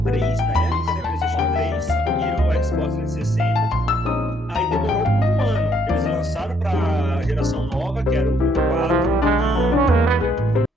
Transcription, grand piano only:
0.05 0.27 C3 medium
0.05 0.27 G3 soft
0.05 0.27 B3 medium
0.22 0.37 E5 medium
0.39 0.55 G5 medium
0.55 0.71 B5 loud
0.72 0.88 C6 loud
0.88 1.04 B5 medium
1.04 1.21 A5 medium
1.22 1.33 F#5 medium
1.35 1.85 D3 medium
1.35 1.86 G3 soft
1.35 1.37 F#5 medium
1.39 1.86 A#3 medium
1.39 1.55 G5 loud
1.55 1.71 E5 medium
1.72 1.88 D5 medium
1.90 2.05 F5 medium
2.06 2.69 C#3 medium
2.06 2.69 F3 soft
2.06 2.69 G3 medium
2.06 2.70 C4 medium
2.06 2.22 G5 medium
2.22 2.38 F5 medium
2.39 2.55 D#5 medium
2.55 2.86 C5 medium
2.71 4.01 F3 medium
2.71 4.02 C4 soft
2.71 4.02 E4 medium
3.40 3.55 F5 medium
3.56 3.72 A5 loud
3.72 3.88 C6 medium
3.88 4.04 E6 loud
4.05 4.27 G#3 soft
4.05 4.27 C4 soft
4.05 4.28 C#4 medium
4.05 4.28 D#4 medium
4.05 4.52 D#6 medium
4.56 4.72 A#5 loud
4.71 5.19 F3 medium
4.71 5.20 G3 medium
4.71 5.20 C#4 medium
4.71 4.88 A5 medium
4.89 5.05 G5 medium
5.05 5.21 F5 medium
5.22 5.38 D#5 medium
5.39 5.55 D5 medium
5.55 5.72 D#5 medium
5.72 5.88 F5 medium
5.89 6.11 F3 medium
5.89 6.11 A#3 medium
5.89 6.12 C4 medium
5.89 6.05 D5 medium
6.06 6.37 D#5 medium
6.73 7.20 G3 medium
6.73 7.20 G#3 medium
6.73 7.21 D#4 medium
7.39 7.61 G#3 medium
7.39 7.62 C4 medium
7.39 7.62 D4 medium
8.06 8.33 C3 medium
8.06 8.33 C4 medium
8.06 8.34 C5 medium
8.40 8.53 E3 medium
8.40 8.53 E4 medium
8.40 8.53 G4 medium
8.56 8.83 C3 medium
8.56 8.83 C4 medium
8.56 8.83 C5 medium
8.89 9.16 E3 medium
8.89 9.16 E4 medium
8.89 9.17 G4 medium
9.22 9.49 D3 medium
9.22 9.49 D4 medium
9.22 9.49 D5 medium
9.55 9.69 F#3 medium
9.55 9.69 F#4 medium
9.55 9.69 A4 medium
9.72 9.85 D3 medium
9.72 9.85 D4 medium
9.72 9.86 D5 medium
9.88 10.15 G#3 medium
9.88 10.15 G#4 medium
9.88 10.15 B4 medium
10.21 10.48 G#3 medium
10.21 10.48 G#4 medium
10.21 10.48 B4 medium
10.55 10.65 C3 medium
10.55 10.65 C4 medium
10.55 10.65 C5 medium

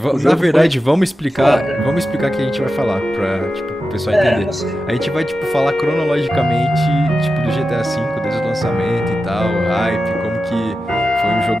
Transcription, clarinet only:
1.36 2.21 C#5 medium
2.19 2.60 C5 medium
2.59 3.42 A#4 medium
3.40 3.80 G#4 medium
3.81 4.61 F#4 medium
4.60 5.01 G#4 medium
4.99 6.28 A#4 medium
6.29 7.10 F5 medium
7.08 7.48 D#5 medium
7.46 8.25 C#5 medium
8.24 8.62 C5 medium
8.63 9.22 A#4 medium
9.39 9.78 C5 medium
9.77 10.62 C#5 medium
10.88 11.59 F5 medium

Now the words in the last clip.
na verdade, vamos explicar, foda. vamos explicar o que a gente vai falar pra, tipo, o pessoal É, entender. sei. A gente vai, tipo, falar cronologicamente, tipo, do GTA V, desde o lançamento e tal, o hype, como que foi um jogo